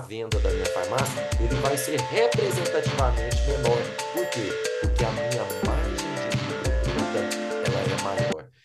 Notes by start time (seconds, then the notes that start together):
0.32 kick, ride, maracas
0.49 A4, maracas
0.65 C5, ride, maracas
0.83 maracas
0.98 A5, snare, ride, maracas
1.16 D5, maracas
1.32 kick, ride, maracas
1.50 A4, snare, maracas
1.65 C5, ride, maracas
1.84 maracas
1.98 A5, ride, maracas
2.17 D5, maracas
2.32 snare, ride, maracas
2.50 A4, snare, maracas
2.65 C5, ride, maracas
2.83 snare, maracas
2.98 A5, kick, ride, maracas
3.17 D5, maracas
3.31 kick, open hi-hat, maracas
3.50 A4, maracas
3.63 C5, snare, ride, maracas
3.84 maracas
3.98 A5, ride, maracas
4.17 D5, triangle, maracas
4.32 ride, maracas
4.50 A4, maracas
4.65 B4, ride, maracas
4.84 kick, maracas
4.98 A5, snare, ride, maracas
5.16 D5, maracas
5.31 ride, maracas
5.50 A4, triangle, maracas
5.62 G3 D4 C5, kick, ride, maracas
5.68 E4
5.84 maracas
5.98 A5, ride, maracas
6.16 D5, maracas
6.31 snare, ride, maracas
6.49 A4, maracas
6.65 C5, kick, ride, maracas
6.84 snare, maracas
6.96 A3 C4 D4 A5, ride, maracas
7.01 F4
7.17 D5, maracas
7.31 ride, maracas
7.50 A4, maracas
7.65 C5, snare, ride, maracas
7.84 snare, maracas
7.98 A5, ride, maracas
8.17 D5, snare, maracas